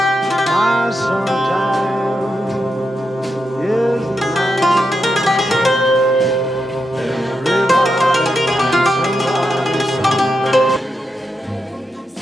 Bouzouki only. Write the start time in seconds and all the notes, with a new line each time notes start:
Already playing: G4
0.30 F4
0.38 G4
0.46 F4
1.27 C4
4.17 A#4
4.21 G#4
4.36 G4
4.58 G4
4.62 F4
4.77 G4
4.92 G#4
5.03 A#4
5.16 G#4
5.23 G4 G#4
5.39 G#4
5.51 A#4
5.65 C5
7.46 A#4
7.69 C5
7.86 A#4
7.98 A#4 C5
8.14 A#4
8.26 G#4
8.36 A#4
8.47 G#4
8.59 G4
8.72 F4
8.86 G4
9.04 G#4
9.13 G#4
9.20 G#4
9.27 G#4
9.35 G#4
9.43 G#4
9.50 G#4
9.57 G#4
9.66 G#4
9.73 G#4
9.80 G#4
9.88 G#4
10.04 G4
10.11 G#4
10.18 G4
10.46 A#3
10.53 C4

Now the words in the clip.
my sometime is now. Everybody finds somebody someplace.